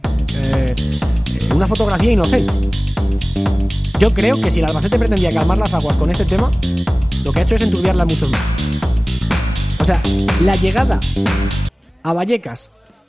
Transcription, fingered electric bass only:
X:1
M:4/4
L:1/16
Q:"Swing 16ths" 1/4=123
K:Ddor
V:1 name="Fingered electric bass" clef=bass
D,, z A,,,3 z D,, z A,,, z B,,, A,,,2 z G,,, z | G,,, z G,,3 z G,,, z G,, z F,,, G,,2 z G,,, z | A,,, z A,,3 z A,,, z A,, z G,,, A,,2 z A,,, z | F,, z F,,,3 z F,, z F,,, z C,, F,,,2 z F,, z |
D,, z A,,,3 z D,, z A,,, z B,,, A,,,2 z G,,, z | G,,, z G,,3 z G,,, z G,, z F,,, G,,2 z G,,, z |]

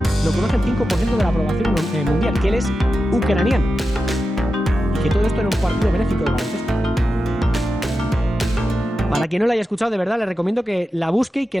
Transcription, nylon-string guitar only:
X:1
M:4/4
L:1/16
Q:"Swing 16ths" 1/4=104
K:Gm
V:1 name="Nylon-string guitar"
G,,2 F,2 D2 B,2 F,2 B,2 D2 B,2 | C,2 G,2 E2 C2 G,2 C2 E2 C2 | F,,2 E,2 E2 A,2 E,2 A,2 E2 A,2 | B,,2 F,2 D2 A,2 F,2 A,2 D2 G, A, |]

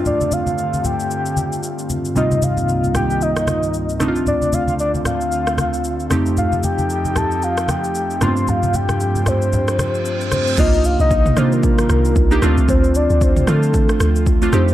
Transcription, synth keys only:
X:1
M:4/4
L:1/16
Q:"Swing 16ths" 1/4=114
K:Cdor
V:1 name="Synth keys"
[G,,A,CDF]12- [G,,A,CDF]2 z2 | [C,G,B,CEF]12- [C,G,B,CEF]2 [A,CDEF]2- | [A,CDEF]12- [A,CDEF]2 [F,,A,CEG]2- | [F,,A,CEG]12- [F,,A,CEG]2 [G,,A,=B,CDF]2- |
[G,,A,=B,CDF]12- [G,,A,B,CDF]2 z2 | [B,DEF]4- [B,DEF] z [B,DEF]6 z [B,DEG] [A,CDF]2- | [A,CDF]4 z2 [A,CDF]6 z [A,CDF] [A,CEG]2 |]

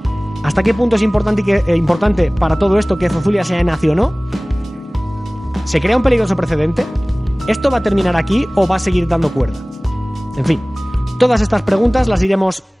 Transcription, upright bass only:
X:1
M:4/4
L:1/16
Q:"Swing 16ths" 1/4=98
K:G#m
V:1 name="Upright bass" clef=bass
G,,,3 C,,4 B,,,3 G,,,2 z2 B,,,2 | C,,3 B,,,4 C,,3 B,,,2 z4 | G,,,3 C,,4 B,,,3 G,,,2 z2 B,,,2 | C,,3 B,,,4 C,,3 B,,,2 z4 |
G,,,3 C,,4 B,,,3 G,,,2 z2 B,,,2 |]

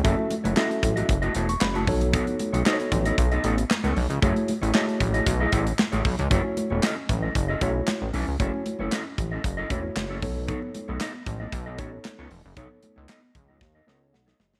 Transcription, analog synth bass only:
X:1
M:4/4
L:1/16
Q:1/4=115
K:Bmix
V:1 name="Analog synth bass" clef=bass
F,,, z2 F,,, z2 A,,,2 F,,,2 E,,,2 F,,,2 B,,,2- | B,,, z2 B,,, z2 A,,,2 B,,,2 A,,,2 z C,, B,,, C,, | F,,, z2 A,,, z2 A,,,2 B,,,2 A,,,2 z A,,, B,,, C,, | F,,, z2 E,,, z2 A,,,2 F,,,2 B,,,2 z A,,, B,,, C,, |
F,,, z2 F,,, z2 A,,,2 F,,,2 E,,,2 F,,,2 B,,,2- | B,,, z2 B,,, z2 A,,,2 B,,,2 A,,,2 z C,, E,,, F,,, | B,,, z2 C,, z2 C,,2 D,,2 C,,2 B,,,2 F,,,2 |]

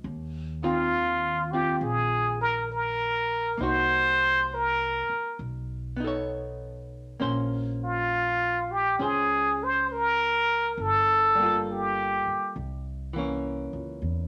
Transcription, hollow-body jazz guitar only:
X:1
M:4/4
L:1/8
Q:"Swing" 1/4=67
K:Bbdor
V:1 name="Hollow-body jazz guitar"
z [E,CF]2 [CF]4- [CF] | [B,E_G]4 z [=B,^D=A^c]3 | [B,Dc]4 [DAc]4 | z [G,B,F=A]3 z [=E,B,D]3 |]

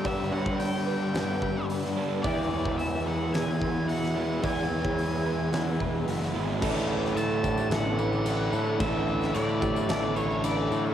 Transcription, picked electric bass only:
X:1
M:4/4
L:1/8
Q:1/4=110
K:Edor
V:1 name="Picked electric bass" clef=bass
G,, G,,3 G,,4 | E,, E,,3 E,,4 | E,, E,,3 E,, E,,, F,,, ^G,,, | A,,,2 A,,2 A,,,3 A,, |
A,,,2 A,,2 A,,,3 A,, |]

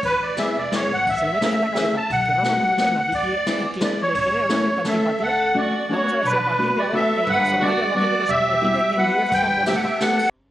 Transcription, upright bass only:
X:1
M:3/4
L:1/8
Q:"Swing" 1/4=175
K:A
V:1 name="Upright bass" clef=bass
E,,3 E,,, F,,, G,,, | A,,,4 z2 | B,,,4 z2 | E,,4 z2 |
A,,,4 z2 | [K:D] D,,4 z2 | B,,,4 z2 | G,,,4 z2 |
E,,,4 z2 | G,,,4 z2 |]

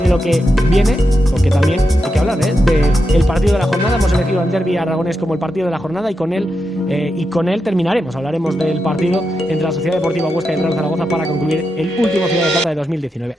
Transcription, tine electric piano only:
X:1
M:4/4
L:1/16
Q:"Swing 16ths" 1/4=114
K:none
V:1 name="Tine electric piano"
[^F,B,DB]3 [F,B,D]12- [F,B,D] | [^F,B,DB]3 [F,B,D]12- [F,B,D] | [^F,^CE^A]3 [F,CEA]12- [F,CEA] | [^F,^CE^A]3 [F,CEA]12- [F,CEA] |
[^F,^CE^A]3 [F,CEA]12- [F,CEA] | [^F,^CE^A]3 [F,CEA]12- [F,CEA] |]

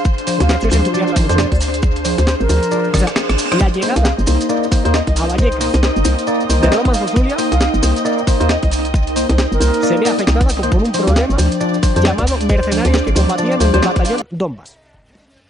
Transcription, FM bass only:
X:1
M:4/4
L:1/16
Q:"Swing 16ths" 1/4=135
K:Cm
V:1 name="FM bass" clef=bass
z3 D,,2 A,,, D,, z4 F,,2 D,,3- | D,,3 D,,2 A,,, D,, z3 A,,, z2 A,,, z2 | z3 C,,2 G,,, C,, z4 E,,2 C,,3- | C,,3 C,,2 G,,, C,, z3 C,, C,, z4 |
z3 C,,2 G,,, C,, z4 E,,2 C,,3- | C,,3 C,,2 G,,, C,, z4 z C,,4 | z3 D,,2 A,,, D,, z4 F,,2 D,,3- | D,,3 D,,2 A,,, D,, z3 D,, D,, z4 |]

